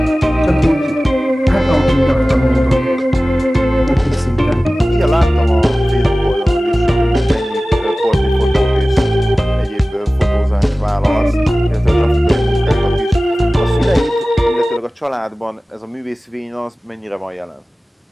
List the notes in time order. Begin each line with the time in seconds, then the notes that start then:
Already playing: C4 D#4 G4
0.06 closed hi-hat
0.21 A#1 D#3 C4 D#4 G4 C5, kick, closed hi-hat
0.48 C2, closed hi-hat
0.62 D4, kick, cross-stick, closed hi-hat
0.88 closed hi-hat
1.05 C4 D#4 G4 C5, kick, closed hi-hat
1.47 F1 C4 F4 A4, kick, closed hi-hat
1.74 closed hi-hat
1.88 F4 A4 C5, kick, closed hi-hat
2.14 A1 A3 C4 F4
2.29 C2, kick, cross-stick, closed hi-hat
2.55 closed hi-hat
2.71 C4 D#4 F4 G4 A4 C5, kick, closed hi-hat
2.98 cross-stick
3.13 F1 C4 F4 A4, kick, closed hi-hat
3.40 closed hi-hat
3.55 A1 C4 F4 A4 C5, kick, closed hi-hat
3.81 G1
3.97 F1, kick, snare
4.12 snare
4.38 D4 F4 A4 C5, mid tom
4.52 floor tom
4.65 D#4, floor tom
4.80 A#1 F4, kick, closed hi-hat
5.08 closed hi-hat
5.21 D2 F4 A#4 D5, kick, closed hi-hat
5.47 closed hi-hat
5.63 A#1 G4, kick, snare, closed hi-hat
5.89 closed hi-hat
6.05 G1 F4 A#4 D5, kick, closed hi-hat
6.46 F4, kick, closed hi-hat
6.73 A1, closed hi-hat
6.88 A#1 F4 A#4 D5, kick, closed hi-hat
7.14 G4, snare
7.29 A4, kick, snare, closed hi-hat
7.55 closed hi-hat
7.72 F4 A#4 D5, kick, closed hi-hat
7.97 A#4, closed hi-hat
8.13 C2 G4, kick, closed hi-hat
8.41 closed hi-hat
8.55 C2 G4 C5 D#5, kick, closed hi-hat
8.81 closed hi-hat
8.96 A1, kick, snare, closed hi-hat
9.22 closed hi-hat
9.38 A#1 G4 C5 D#5, kick, closed hi-hat
9.65 closed hi-hat
9.80 kick, closed hi-hat
10.06 C2, closed hi-hat
10.21 C2 G4 C5 D#5, kick, closed hi-hat
10.62 G1, kick, snare, closed hi-hat
10.88 closed hi-hat
11.04 A1 D4 G4 C5 D#5, kick, closed hi-hat
11.30 D#4, closed hi-hat
11.46 A#1 F4, kick, closed hi-hat
11.74 closed hi-hat
11.87 D2 F4 A#4 D5, kick, closed hi-hat
12.14 closed hi-hat
12.29 A#1 G4, kick, snare, closed hi-hat
12.55 closed hi-hat
12.68 G1 F4 A4 A#4 D5, kick, closed hi-hat
12.74 G4
12.98 closed hi-hat
13.12 F4, kick, closed hi-hat
13.39 A1, closed hi-hat
13.54 A#1 F4 A4 A#4 D5, kick, closed hi-hat
13.81 snare
13.95 A#4, kick, snare, closed hi-hat
14.21 closed hi-hat
14.37 F4 A#4 D5, kick, closed hi-hat
14.63 closed hi-hat